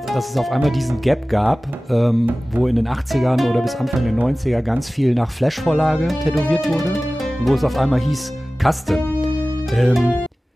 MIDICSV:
0, 0, Header, 1, 6, 480
1, 0, Start_track
1, 0, Tempo, 549451
1, 545, Time_signature, 3, 2, 24, 8
1, 8967, End_track
2, 0, Start_track
2, 0, Title_t, "Violin section"
2, 0, Program_c, 0, 48
2, 4873, Note_on_c, 0, 72, 80
2, 5316, Note_off_c, 0, 72, 0
2, 5353, Note_on_c, 0, 74, 87
2, 5580, Note_on_c, 0, 75, 81
2, 5589, Note_off_c, 0, 74, 0
2, 5821, Note_on_c, 0, 74, 92
2, 5823, Note_off_c, 0, 75, 0
2, 6297, Note_on_c, 0, 72, 76
2, 6303, Note_off_c, 0, 74, 0
2, 6536, Note_on_c, 0, 71, 69
2, 6541, Note_off_c, 0, 72, 0
2, 6780, Note_off_c, 0, 71, 0
2, 6786, Note_on_c, 0, 72, 73
2, 7505, Note_off_c, 0, 72, 0
2, 7743, Note_on_c, 0, 75, 84
2, 8428, Note_off_c, 0, 75, 0
2, 8445, Note_on_c, 0, 79, 82
2, 8689, Note_on_c, 0, 77, 88
2, 8694, Note_off_c, 0, 79, 0
2, 8967, Note_off_c, 0, 77, 0
2, 8967, End_track
3, 0, Start_track
3, 0, Title_t, "Oud"
3, 0, Program_c, 1, 24
3, 67, Note_on_c, 1, 68, 103
3, 313, Note_off_c, 1, 68, 0
3, 321, Note_on_c, 1, 65, 75
3, 557, Note_off_c, 1, 65, 0
3, 561, Note_on_c, 1, 64, 70
3, 1238, Note_off_c, 1, 64, 0
3, 2713, Note_on_c, 1, 64, 85
3, 2953, Note_off_c, 1, 64, 0
3, 2957, Note_on_c, 1, 65, 99
3, 3199, Note_off_c, 1, 65, 0
3, 3205, Note_on_c, 1, 61, 76
3, 3371, Note_off_c, 1, 61, 0
3, 3382, Note_on_c, 1, 61, 61
3, 3434, Note_off_c, 1, 61, 0
3, 3461, Note_on_c, 1, 60, 77
3, 4368, Note_off_c, 1, 60, 0
3, 4870, Note_on_c, 1, 60, 91
3, 5325, Note_on_c, 1, 62, 91
3, 5362, Note_off_c, 1, 60, 0
3, 5562, Note_off_c, 1, 62, 0
3, 5566, Note_on_c, 1, 63, 86
3, 5794, Note_off_c, 1, 63, 0
3, 5797, Note_on_c, 1, 62, 97
3, 5864, Note_off_c, 1, 62, 0
3, 5875, Note_on_c, 1, 62, 76
3, 5920, Note_off_c, 1, 62, 0
3, 5930, Note_on_c, 1, 62, 81
3, 5988, Note_off_c, 1, 62, 0
3, 5998, Note_on_c, 1, 62, 69
3, 6061, Note_off_c, 1, 62, 0
3, 6071, Note_on_c, 1, 62, 72
3, 6123, Note_off_c, 1, 62, 0
3, 6133, Note_on_c, 1, 62, 65
3, 6210, Note_off_c, 1, 62, 0
3, 6287, Note_on_c, 1, 60, 88
3, 6526, Note_on_c, 1, 59, 78
3, 6544, Note_off_c, 1, 60, 0
3, 6764, Note_off_c, 1, 59, 0
3, 6767, Note_on_c, 1, 60, 80
3, 7460, Note_off_c, 1, 60, 0
3, 7756, Note_on_c, 1, 63, 88
3, 8454, Note_off_c, 1, 63, 0
3, 8457, Note_on_c, 1, 67, 89
3, 8697, Note_off_c, 1, 67, 0
3, 8700, Note_on_c, 1, 65, 96
3, 8967, Note_off_c, 1, 65, 0
3, 8967, End_track
4, 0, Start_track
4, 0, Title_t, "Double bass"
4, 0, Program_c, 2, 43
4, 4870, Note_on_c, 2, 36, 71
4, 7720, Note_off_c, 2, 36, 0
4, 7725, Note_on_c, 2, 36, 77
4, 8967, Note_off_c, 2, 36, 0
4, 8967, End_track
5, 0, Start_track
5, 0, Title_t, "Upright bass"
5, 0, Program_c, 3, 32
5, 546, Note_on_c, 3, 36, 99
5, 1278, Note_off_c, 3, 36, 0
5, 1992, Note_on_c, 3, 36, 98
5, 2721, Note_off_c, 3, 36, 0
5, 3431, Note_on_c, 3, 36, 96
5, 4161, Note_off_c, 3, 36, 0
5, 4875, Note_on_c, 3, 36, 90
5, 5603, Note_off_c, 3, 36, 0
5, 5828, Note_on_c, 3, 36, 91
5, 6192, Note_off_c, 3, 36, 0
5, 6308, Note_on_c, 3, 36, 93
5, 7038, Note_off_c, 3, 36, 0
5, 7274, Note_on_c, 3, 36, 88
5, 7636, Note_off_c, 3, 36, 0
5, 7753, Note_on_c, 3, 36, 96
5, 8480, Note_off_c, 3, 36, 0
5, 8708, Note_on_c, 3, 36, 83
5, 8967, Note_off_c, 3, 36, 0
5, 8967, End_track
6, 0, Start_track
6, 0, Title_t, "Frame drum"
6, 66, Note_on_c, 9, 64, 67
6, 153, Note_off_c, 9, 64, 0
6, 542, Note_on_c, 9, 64, 85
6, 629, Note_off_c, 9, 64, 0
6, 785, Note_on_c, 9, 64, 63
6, 872, Note_off_c, 9, 64, 0
6, 1275, Note_on_c, 9, 64, 63
6, 1363, Note_off_c, 9, 64, 0
6, 1512, Note_on_c, 9, 64, 67
6, 1599, Note_off_c, 9, 64, 0
6, 1994, Note_on_c, 9, 64, 79
6, 2082, Note_off_c, 9, 64, 0
6, 2234, Note_on_c, 9, 64, 64
6, 2321, Note_off_c, 9, 64, 0
6, 2712, Note_on_c, 9, 64, 63
6, 2800, Note_off_c, 9, 64, 0
6, 2953, Note_on_c, 9, 64, 60
6, 3041, Note_off_c, 9, 64, 0
6, 3433, Note_on_c, 9, 64, 100
6, 3520, Note_off_c, 9, 64, 0
6, 3677, Note_on_c, 9, 64, 59
6, 3765, Note_off_c, 9, 64, 0
6, 4162, Note_on_c, 9, 64, 60
6, 4249, Note_off_c, 9, 64, 0
6, 8967, End_track
0, 0, End_of_file